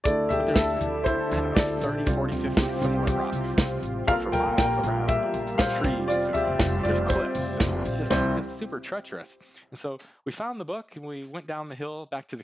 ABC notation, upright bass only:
X:1
M:4/4
L:1/16
Q:1/4=119
K:Cmix
V:1 name="Upright bass" clef=bass
D,,2 z D,, D,,2 D,,3 z D,,2 D,,2 B,,,2 | C,,2 z C,, C,,2 C,,3 z C,,2 C,,2 A,,,2 | B,,,2 z B,,, B,,,2 B,,,3 z B,,,2 B,,,2 F,,,2- | F,,,2 z F,,, F,,,2 F,,,3 z F,,,2 F,,,2 B,,,2 |
C,,2 z12 z2 |]